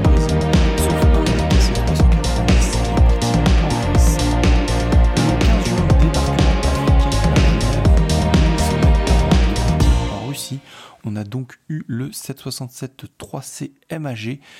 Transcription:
0.04 picked electric bass D#2, grand piano D#3 A#3 D#4 G4 A#4, string section G3 A#3 D#4, kick, closed hi-hat
0.17 closed hi-hat, high tom
0.29 picked electric bass D#2, closed hi-hat
0.41 picked electric bass D#2, closed hi-hat
0.53 picked electric bass D#2, kick, snare, closed hi-hat
0.66 closed hi-hat
0.78 picked electric bass D#2, closed hi-hat
0.90 picked electric bass D#2, grand piano D#3 A#3 D#4 G4 A#4, closed hi-hat
1.02 picked electric bass D#2, kick, closed hi-hat
1.14 closed hi-hat
1.26 picked electric bass A#1, snare, closed hi-hat, high tom
1.39 picked electric bass D#2, closed hi-hat
1.51 picked electric bass A#1, kick, snare, closed hi-hat
1.63 closed hi-hat
1.75 picked electric bass A#1, closed hi-hat
1.87 picked electric bass D#2, closed hi-hat, high tom
2.00 picked electric bass A#1, string section F3 D4, kick, closed hi-hat
2.12 closed hi-hat, high tom
2.24 picked electric bass A#1, open hi-hat
2.36 picked electric bass A#1, closed hi-hat
2.48 picked electric bass A#1, kick, snare, closed hi-hat
2.61 closed hi-hat
2.73 picked electric bass A#1, open hi-hat
2.85 picked electric bass A#1, closed hi-hat
2.97 picked electric bass A#1, kick, closed hi-hat
3.09 closed hi-hat
3.22 picked electric bass A#2, open hi-hat
3.34 picked electric bass A#1, closed hi-hat, high tom
3.46 picked electric bass A#1, kick, snare, closed hi-hat
3.58 closed hi-hat, high tom
3.70 picked electric bass A#2, open hi-hat
3.83 picked electric bass F1, closed hi-hat
3.95 picked electric bass A#1, kick, closed hi-hat
4.07 closed hi-hat, high tom
4.19 picked electric bass A#1, open hi-hat
4.31 picked electric bass A#1, closed hi-hat
4.44 picked electric bass A#1, kick, snare, closed hi-hat
4.56 closed hi-hat
4.68 picked electric bass A#1, open hi-hat
4.80 picked electric bass A#1, closed hi-hat
4.92 picked electric bass A#1, kick, closed hi-hat
5.04 closed hi-hat
5.17 picked electric bass A#2, snare, open hi-hat, high tom
5.29 picked electric bass A#1, closed hi-hat
5.41 picked electric bass A#1, kick, snare, closed hi-hat
5.53 closed hi-hat
5.65 picked electric bass A#2, open hi-hat
5.78 picked electric bass F1, closed hi-hat, high tom
5.90 picked electric bass C#2, string section G#3 C#4, kick, closed hi-hat
6.02 closed hi-hat, high tom
6.14 picked electric bass C#2, open hi-hat
6.26 picked electric bass C#2, closed hi-hat
6.39 picked electric bass C#2, kick, snare, closed hi-hat
6.51 closed hi-hat
6.63 picked electric bass C#2, open hi-hat
6.75 picked electric bass C#2, closed hi-hat
6.87 picked electric bass C#2, kick, closed hi-hat
7.00 closed hi-hat
7.12 picked electric bass G#1, open hi-hat
7.24 picked electric bass C#2, closed hi-hat, high tom
7.36 picked electric bass C#2, kick, snare, closed hi-hat
7.48 closed hi-hat, high tom
7.61 picked electric bass G#1, open hi-hat
7.73 picked electric bass G#1, closed hi-hat
7.85 picked electric bass D#2, string section G3 A#3 D#4, kick, closed hi-hat
7.97 closed hi-hat, high tom
8.09 picked electric bass D#2, open hi-hat
8.22 picked electric bass D#2, closed hi-hat
8.34 picked electric bass D#2, kick, snare, closed hi-hat
8.46 closed hi-hat
8.58 picked electric bass D#2, open hi-hat
8.70 picked electric bass D#2, closed hi-hat
8.83 picked electric bass D#2, kick, closed hi-hat
8.95 closed hi-hat
9.07 picked electric bass A#1, kick, snare, open hi-hat, high tom
9.19 picked electric bass D#2, closed hi-hat
9.31 picked electric bass A#1, kick, snare, closed hi-hat
9.44 closed hi-hat
9.56 picked electric bass A#1, open hi-hat
9.68 picked electric bass D#2, closed hi-hat, high tom
9.80 picked electric bass A#1, string section F3 A#3 D4, kick, floor tom, crash

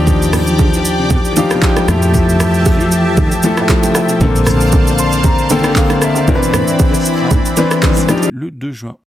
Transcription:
Already playing: fingered electric bass D#2, grand piano F3 D4 D#4 G4, analog synth pad G4 D5 G5 D6
0.07 kick, low conga, shaker
0.22 shaker
0.33 cross-stick, low conga, shaker
0.47 shaker
0.59 kick, high bongo, shaker
0.74 shaker
0.85 shaker
1.10 kick, high bongo, low conga, shaker
1.25 shaker
1.36 grand piano F3 D4 D#4 G4 F5, low bongo, shaker
1.51 cross-stick, shaker
1.62 grand piano G5, kick, clap, high bongo, shaker
1.76 cross-stick, low bongo, shaker
1.88 fingered electric bass F2, grand piano F3 A3 E4 G4 A5, analog synth pad G4 E5 A5, cross-stick, shaker
2.02 high bongo, shaker
2.14 kick, low conga, shaker
2.29 shaker
2.40 cross-stick, low conga, shaker
2.54 shaker
2.65 kick, high bongo, shaker
2.81 shaker
2.92 shaker
3.17 kick, high bongo, low conga, shaker
3.31 shaker
3.43 grand piano F3 A3 E4 A4, low bongo, shaker
3.57 cross-stick, shaker
3.69 kick, clap, high bongo, shaker
3.83 low bongo, shaker
3.95 cross-stick, shaker
4.09 high bongo, shaker
4.21 fingered electric bass A#1, grand piano D3 A#3 C4 A4, analog synth pad C5 D5 F5 A5, kick, low conga, shaker
4.36 shaker
4.47 cross-stick, low conga, shaker
4.60 shaker
4.72 kick, high bongo, shaker
4.87 shaker
4.98 grand piano C6, shaker
5.13 shaker
5.24 grand piano A#5, kick, high bongo, low conga, shaker
5.38 shaker
5.50 grand piano D3 A#3 C4 A4 G5, low bongo, shaker
5.64 cross-stick, shaker
5.76 grand piano F5, kick, clap, high bongo, shaker
5.90 cross-stick, low bongo, shaker
6.02 grand piano E5, cross-stick, shaker
6.16 high bongo, shaker
6.28 grand piano E3 C4 D4 A#4, analog synth pad C4 E4 B5, kick, low conga, shaker
6.35 grand piano B4
6.43 shaker
6.53 cross-stick, low conga, shaker
6.68 shaker
6.79 kick, high bongo, shaker
6.94 shaker
7.05 shaker
7.31 kick, high bongo, low conga, shaker
7.45 shaker
7.57 grand piano E3 C4 D4 B4, low bongo, shaker
7.71 cross-stick, shaker
7.83 kick, clap, high bongo, shaker
7.97 low bongo, shaker
8.09 grand piano F3 D4 D#4 G4, analog synth pad F4 F5 G5, cross-stick, shaker
8.23 high bongo, shaker

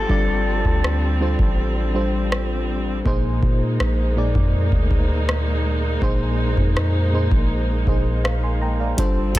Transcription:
Already playing: string section F3 G3 C4, fm electric piano G3 D4 F4 D5, clean electric guitar A4, downlifter
0.09 808-style bass G1, fm electric piano G3 D4 F4 A4 D5, kick
0.65 808-style bass D2, kick
0.84 cross-stick
1.20 fm electric piano G3 D4 F4 A4 C5
1.39 808-style bass A1, kick
1.94 fm electric piano G3 D4 F4 A4 C5
2.32 cross-stick
3.05 808-style bass A#1, fm electric piano A#2 A#3 D#4 G#4 C5, string section G#3 A#3 D#4, kick
3.43 808-style bass A#2, kick
3.80 808-style bass A#1, cross-stick
4.16 fm electric piano A#2 A#3 D#4 G#4 D5
4.35 808-style bass F2, kick
4.72 808-style bass D2, kick
4.91 kick
5.29 cross-stick
6.02 808-style bass A#1, fm electric piano A#2 A#3 D#4 G#4 C5, kick
6.57 808-style bass F2, kick
6.77 cross-stick
7.13 fm electric piano A#2 A#3 D#4 G#4 C5
7.32 808-style bass A#1, kick
7.86 808-style bass A#1, fm electric piano A#2 A#3 D#4 G#4 C5 D#5, kick
8.24 fm electric piano F5, cross-stick
8.43 fm electric piano G#5 C6
8.61 fm electric piano G5 A#5
8.80 fm electric piano D5 F5
8.97 808-style bass G1, string section F3 G3 C4, fm electric piano G3 D4 F4 A4 C5, kick, closed hi-hat
9.35 808-style bass G1, kick, closed hi-hat

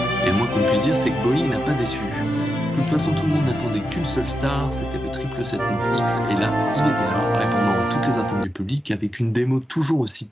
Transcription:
Already playing: double bass section B1, cello section B2, harp B2 F3 G3 D4, violin section D5
0.08 viola section G3, harp F4, violin section G5
0.20 violin section F5
0.28 harp G3, violin section G5
0.39 violin section F5
0.48 double bass section C2, cello section C3, harp C3, viola section E4, violin section C5 G5
0.60 violin section E5
0.70 harp C4, violin section G5
0.80 violin section E5
0.89 viola section C4, harp E4, violin section A4 G5
0.99 violin section E5
1.10 harp G3, violin section G5
1.21 violin section E5
1.30 harp C3, violin section G4 G5
1.41 violin section E5
1.51 harp C4, violin section G5
1.62 violin section E5
1.72 viola section E4, harp E4, violin section G5
1.82 violin section E5
1.92 harp G3, violin section G5
2.02 violin section E5
2.13 double bass section A1, harp A2, cello section A2, viola section D4, violin section A4
2.23 violin section C5
2.34 harp E3, violin section E4 A4
2.44 violin section C5
2.54 viola section C4, harp E4, violin section A4
2.64 violin section C5
2.75 harp G3, violin section F4 A4
2.86 violin section C5
2.96 double bass section G1, cello section G2, harp G2, viola section E4, violin section G4 G5
3.07 violin section E5
3.17 harp E4 C5, violin section G5
3.28 violin section E4 E5
3.39 harp G2, violin section D4 E5
3.49 violin section F5
3.61 harp E4 B4, violin section E5
3.73 violin section F5
3.83 double bass section C2, cello section C3, harp C3, violin section D4 G5, viola section E4
3.95 violin section E5
4.06 harp C4, violin section G5
4.17 violin section E5
4.28 violin section C4 G5, harp E4, viola section G4
4.39 violin section E5
4.50 harp G3, viola section A4, violin section G5
4.59 violin section E5
4.71 harp C3, viola section G4, violin section G5
4.83 violin section E5
4.94 harp C4, violin section G5
5.05 violin section E5
5.16 harp E4, viola section G4, violin section G5
5.27 violin section E5
5.37 harp A#2 G3, violin section G5
5.46 harp A#3, violin section E5
5.50 harp F4
5.55 clarinet F4, violin section A#4, harp D5, oboe F5
5.59 double bass section A#1, cello section A#2, bassoon A#3, french horn section A#3 D4, trumpet D5, flute F5
5.78 viola section F3 A#3, violin section D4 G4, trumpet A#4
5.98 double bass section A#1, cello section A#2, violin section D#4, trumpet G4
6.17 harp A2, viola section F3 A#3, violin section D4, trumpet F4
6.24 harp C4
6.28 harp F4
6.33 violin section C4 D#4 F4, harp D#5
6.37 double bass section A1, cello section A2, viola section F3 C4, french horn section F3 D#4, bassoon A3, clarinet D#4, trumpet A4, oboe A5
6.56 viola section F3 C4, violin section C4 D#4
6.66 violin section D#4, trumpet G4
6.76 double bass section A1, cello section A2, french horn section F3 D#4, violin section F4, trumpet A4, oboe F5
6.96 harp A#2, viola section F3 C4, violin section C4 D#4
7.02 harp A#3, violin section A4
7.06 harp D4, trumpet C5
7.11 double bass section A#1, cello section A#2, french horn section F3, violin section A#4, harp D5, trumpet D5
7.15 bassoon A#3, french horn section D4, clarinet D4, oboe G5
7.34 viola section F3 A#3, violin section D4
7.54 double bass section A#1, cello section A#2, oboe F5
7.73 viola section F3 A#3, violin section D4
7.92 double bass section A#1, cello section A#2, oboe G5
8.11 viola section F3 A#3, violin section D4
8.31 double bass section A#1, cello section A#2, oboe F5

